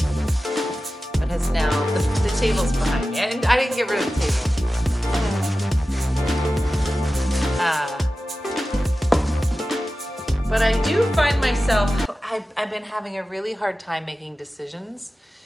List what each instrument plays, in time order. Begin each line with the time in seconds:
Already playing: analog synth pad C5 F5 A5 D6
0.00 wobble bass D2, kick, closed hi-hat
0.16 shaker
0.28 kick, shaker
0.44 horn section A3 C4 D4 F4 A4, synth pluck A4, closed hi-hat, shaker
0.57 synth pluck A4, snare, closed hi-hat, shaker
0.74 closed hi-hat, shaker
0.85 shaker
1.02 closed hi-hat, shaker
1.14 wobble bass G1, analog synth pad A#3 G5, kick, cross-stick, closed hi-hat, shaker
1.30 wobble bass F1, shaker
1.43 shaker
1.59 horn section A3 A#3 D4 F4 A4, closed hi-hat, shaker
1.72 wobble bass G2, snare, closed hi-hat, shaker
1.88 synth pluck A4, closed hi-hat, shaker
2.00 kick, cross-stick, shaker
2.17 kick, closed hi-hat, shaker
2.28 wobble bass G1, horn section A3 A#3 D4 F4 A4, synth pluck A4, closed hi-hat, shaker
2.46 shaker
2.57 wobble bass F1, shaker
2.74 closed hi-hat, shaker
2.85 horn section A3 A#3 D4 F4 A4, snare, closed hi-hat, shaker
3.02 synth pluck A4, closed hi-hat, shaker
3.15 shaker
3.31 closed hi-hat, shaker
3.43 analog synth pad A5, kick, cross-stick, closed hi-hat, shaker
3.59 shaker
3.71 synth pluck C5, shaker
3.88 horn section A3 A#3 D4 F4 A4, synth pluck C5, closed hi-hat, shaker
4.00 snare, closed hi-hat, shaker
4.16 wobble bass C2, shaker
4.29 kick, shaker
4.45 kick, closed hi-hat, shaker
4.57 wobble bass A#1, kick, closed hi-hat, shaker
4.74 closed hi-hat, shaker
4.86 wobble bass A#1, kick, shaker
5.02 horn section A3 A#3 D4 F4 A4, closed hi-hat, shaker
5.14 synth pluck F5, snare, closed hi-hat, shaker
5.30 wobble bass G2, closed hi-hat, shaker
5.43 synth pluck F5, shaker
5.59 closed hi-hat, shaker
5.71 wobble bass D2, analog synth pad C5 F5 D6, kick, cross-stick, closed hi-hat, shaker
5.88 wobble bass C2, shaker
6.01 shaker
6.16 horn section A3 C4 D4 F4 A4, closed hi-hat, shaker
6.28 wobble bass D2, snare, closed hi-hat, shaker
6.45 synth pluck A4, closed hi-hat, shaker
6.57 kick, cross-stick, shaker
6.73 kick, closed hi-hat, shaker
6.82 wobble bass D2, horn section A3 C4 D4 F4 A4, synth pluck A4, closed hi-hat
6.86 closed hi-hat, shaker
6.91 closed hi-hat
7.02 shaker
7.14 wobble bass C2, shaker
7.31 closed hi-hat, shaker
7.42 horn section A3 C4 D4 F4 A4, snare, closed hi-hat, shaker
7.59 synth pluck A4, shaker
7.72 shaker
7.88 closed hi-hat, shaker
8.00 kick, cross-stick, closed hi-hat, shaker
8.17 shaker
8.29 shaker
8.45 horn section A3 C4 D4 F4 A4, synth pluck G4, closed hi-hat, shaker
8.51 closed hi-hat
8.57 snare, closed hi-hat, shaker
8.65 closed hi-hat
8.73 wobble bass G1, synth pluck C5, closed hi-hat, shaker
8.85 kick, shaker
9.02 kick, closed hi-hat, shaker
9.14 wobble bass D2, kick, closed hi-hat, shaker
9.31 shaker
9.42 kick, shaker
9.59 horn section A3 C4 D4 F4 A4, synth pluck A4, closed hi-hat, shaker
9.71 synth pluck A4, snare, closed hi-hat, shaker
9.87 closed hi-hat, shaker
10.00 shaker
10.17 shaker
10.28 wobble bass G1, analog synth pad A#3 G5, kick, cross-stick, closed hi-hat, shaker
10.44 wobble bass F1, shaker
10.57 shaker
10.73 horn section A3 A#3 D4 F4 A4, closed hi-hat, shaker
10.85 wobble bass G2, snare, closed hi-hat, shaker
11.02 synth pluck A4, closed hi-hat, shaker
11.14 kick, cross-stick, shaker
11.30 kick, closed hi-hat, shaker
11.42 wobble bass G1, horn section A3 A#3 D4 F4 A4, synth pluck A4, closed hi-hat, shaker
11.59 shaker
11.70 wobble bass F1, shaker
11.88 closed hi-hat, shaker
11.99 horn section A3 A#3 D4 F4 A4, snare, closed hi-hat, shaker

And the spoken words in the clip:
but has now the the table's behind me, and I didn't get rid of the table. Mhm. Uh, but I do find myself, I've, I've been having a really hard time making decisions